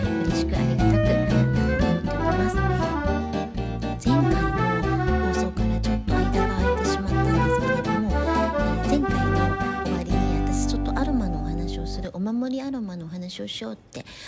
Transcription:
X:1
M:4/4
L:1/16
Q:"Swing" 1/4=239
K:Dmix
V:1 name="Clarinet"
B4 z8 f2 ^d2- | ^d4 B6 c2 =d3 z | [K:G] z16 | z16 |
z16 | z16 | z16 | z16 |
z16 | z16 | z16 | z16 |]
V:2 name="Accordion"
z16 | z16 | [K:G] D2 E2 F4 G2 F2 E2 D2- | D2 z12 z2 |
E2 F2 G4 A4 G2 F2- | F6 z8 z2 | F2 G2 A3- A/2 A/2 B2 A2 G2 z2 | G2 A2 B4 c2 B2 A2 z2 |
D2 E4 D4 F2 F2 G2- | G12 z4 | z16 | z16 |]
V:3 name="Steel-string acoustic guitar"
[F,CEA]2 z2 [F,CEA]2 z2 [F,CEA]2 z2 [F,CEA]2 z2 | [B,,^D,F,B,^DA]2 z2 [B,,D,F,B,DA]2 z2 [=D,A,CFA]2 z2 [D,A,CFA]2 z2 | [K:G] z16 | z16 |
z16 | z16 | [D,F,B,DG]2 z2 [D,F,B,DG]2 z2 [D,F,B,DG]2 z2 [D,F,B,DG]2 z2 | [C,E,G,CEA]2 z2 [C,E,G,CEA]2 z2 [C,E,G,CEA]2 z2 [C,E,G,CEA]2 z2 |
[D,A,CFA]2 z2 [D,A,CFA]2 z2 [D,A,CFA]2 z2 [D,A,CFA]2 z2 | [D,G,B,DG]2 z2 [D,G,B,DG]2 z2 [D,G,B,DG]2 z2 [D,G,B,DG]2 z2 | [G,,D,G,B,DG]16- | [G,,D,G,B,DG]16 |]
V:4 name="Steel-string acoustic guitar"
[C,E,A,EF]2 z2 [C,E,A,EF]2 z2 [C,E,A,EF]2 z2 [C,E,A,EF]2 z2 | [B,,F,A,^DF]2 z2 [B,,F,A,DF]2 z2 [=D,A,CFA]2 z2 [D,A,CFA]2 z2 | [K:G] [D,F,B,DG]2 [B,DG]2 [D,F,B,DG]2 z2 [D,F,B,DG]2 z2 [D,F,B,DG]2 z2 | [_E,G,_B,DG]2 [B,DG]2 [E,G,B,DG]2 z2 [E,G,B,DG]2 z2 [E,G,B,DG]2 z2 |
[C,G,B,EG]2 [B,EG]2 [C,G,B,EG]2 z2 [C,G,B,EG]2 z2 [C,G,B,EG]2 z2 | [D,A,CFA]2 [CFA]2 [D,A,CFA]2 z2 [D,A,CFA]2 z2 [D,A,CFA]2 z2 | [D,F,B,DG]2 [B,DG]2 [D,F,B,DG]2 z2 [D,F,B,DG]2 z2 [D,F,B,DG]2 z2 | [C,E,A,EG]2 [A,EG]2 [C,E,A,EG]2 z2 [C,E,A,EG]2 z2 [C,E,A,EG]2 z2 |
[D,A,CFA]2 [CFA]2 [D,A,CFA]2 z2 [D,A,CFA]2 z2 [D,A,CFA]2 z2 | [D,G,B,DG]2 [B,DG]2 [D,G,B,DG]2 z2 [D,G,B,DG]2 z2 [D,G,B,DG]2 z2 | [G,,D,G,B,DG]16- | [G,,D,G,B,DG]16 |]
V:5 name="Upright bass" clef=bass
F,,4 D,,4 C,,4 A,,,4 | B,,,4 C,,4 D,,4 E,,4 | [K:G] G,,,8 C,,4 D,,4 | _E,,8 _B,,,8 |
C,,4 A,,,4 B,,,4 C,,4 | D,,8 A,,,8 | G,,,8 D,,8 | C,,8 G,,,8 |
D,,8 A,,,8 | G,,,8 D,,8 | G,,,16- | G,,,16 |]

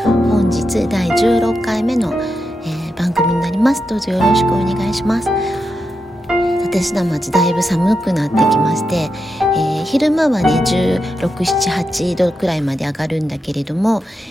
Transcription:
X:1
M:4/4
L:1/8
Q:"Swing" 1/4=58
K:Dm
V:1 name="Grand piano"
[Gg] z [Ff]2 [_E_e]2 [Bb]2 | [Aa]2 [Gg]2 [Ff]2 [Bb]2 | [Aa]2 [Gg]2 [^F^f]2 [Gg]2 |]
V:2 name="Grand piano" clef=bass
[_E,,B,,F,G,C_D]8 | [D,,C,F,F]8 | [A,,G,C_E]4 [D,,C,A,B,]4 |]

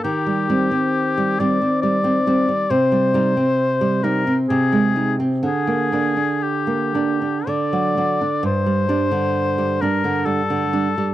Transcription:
X:1
M:3/4
L:1/16
Q:1/4=66
K:Gm
V:1 name="Oboe"
G6 d2 d4 | c6 B2 _A2 z2 | _A4 G4 d4 | c6 B2 A4 |]
V:2 name="Nylon-string guitar" clef=bass
E, G, [G,C] C2 G, [G,C] C G, C [G,C] G, | C, G, [G,E] C2 G, [G,E] C C, _A, [A,E] C | D, B, [B,D] D2 B, [B,D] D D, ^F, [F,D] D | G,, G, [G,D] D,2 G, [G,D] D, G, D, [G,D] G, |]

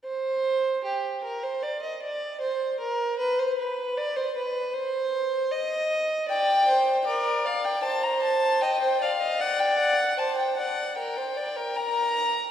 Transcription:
X:1
M:4/4
L:1/16
Q:1/4=77
K:Gphr
V:1 name="Violin"
z16 | z16 | g4 d2 f g =a b a2 g2 f2 | ^f g f2 =a g f2 g4 b4 |]
V:2 name="Violin"
c4 G2 B c d e d2 c2 B2 | =B c B2 d c B2 c4 e4 | d2 c2 B2 d2 c4 e c d e | d4 c2 d2 B c d B4- B |]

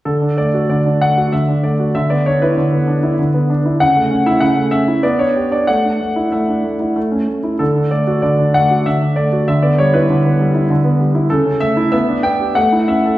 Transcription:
X:1
M:3/4
L:1/16
Q:1/4=95
K:D
V:1 name="Grand piano"
A2 d2 d2 f2 e2 d2 | e d c B6- B z2 | f3 e f2 e2 d c2 d | f4 e4 z4 |
A2 d2 d2 f2 e2 d2 | e d c B6- B z2 | A2 e2 e2 g2 f2 e2 |]
V:2 name="Grand piano"
D, D A, F D, D A, F D, D A, F | D, B, D E D, B, D E D, B, D E | C, A, C E C, A, C E B, D G D | A, D A, E A, D A, E A, C A, E |
D, D A, F D, D A, F D, D A, F | D, B, G, E D, B, G, E D, B, G, E | C, C A, E B, D B, G A, E C A |]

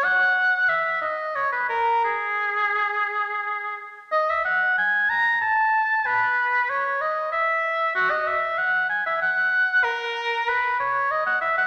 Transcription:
X:1
M:3/4
L:1/16
Q:1/4=94
K:G#m
V:1 name="Oboe"
f4 e2 d2 c B A2 | G8- G2 z2 | [K:F#mix] d e f2 g2 a2 =a4 | B4 c2 d2 e4 |
F d e2 f2 g e f4 | A4 B2 c2 d f e f |]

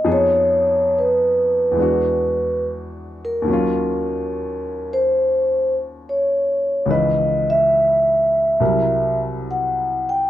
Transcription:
X:1
M:4/4
L:1/8
Q:"Swing" 1/4=70
K:Ebdor
V:1 name="Vibraphone"
d2 _c4 z B- | B3 c2 z d2 | e _f4 z ^f =g |]
V:2 name="Grand piano" clef=bass
[F,,F,_CEA]4 [=E,,=E,^G,=D^F]4 | [E,,E,G,DF]8 | [D,,D,E,_F,_c]4 [=C,,C,^F,=EB]4 |]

